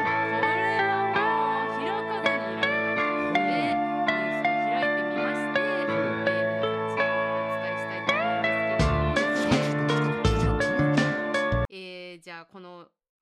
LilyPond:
<<
  \new Staff \with { instrumentName = "Electric slide guitar" } { \time 4/4 \tempo 4 = 82 a'8 a'8 g'8 a'4. cis''8 d''8~ | d''8 f''4 e''8 f''8 d''4 cis''8~ | cis''8 cis''8 a'8 cis''4. f''8 e''8~ | e''8 d''4 bes'8 a'8 cis''8 d''8 cis''8 | }
  \new Staff \with { instrumentName = "Transistor combo organ" } { \time 4/4 << { a''1 | a''1~ | a''1~ | a''1 | } \\ { <a' e''>1 | <d' f'>1 | cis''1 | <d' f'>1 | } >> }
  \new Staff \with { instrumentName = "Clean electric guitar" } { \time 4/4 <a, e a cis' e'>4. <a, e a cis' e'>4. <a, e a cis' e'>4 | <d a d' f'>4. <d a d' f'>4. <d a d' f'>4 | <a, e a cis' e'>4. <a, e a cis' e'>4. <a, e a cis' e'>4 | <d a d' f'>4. <d a d' f'>4. <d a d' f'>4 | }
  \new Staff \with { instrumentName = "Picked electric bass" } { \clef bass \time 4/4 r1 | r1 | r1 | d,8 r8 d4 a,,8 r16 d8 r8 bes,,16 | }
  \new DrumStaff \with { instrumentName = "Drums" } \drummode { \time 4/4 r4 r4 r4 r4 | r4 r4 r4 r4 | r4 r4 r4 r4 | <hh bd>8 <hh sn>16 sn16 <hh sn>8 hh8 <hh bd>16 bd16 hh8 <hh sn>8 hh8 | }
>>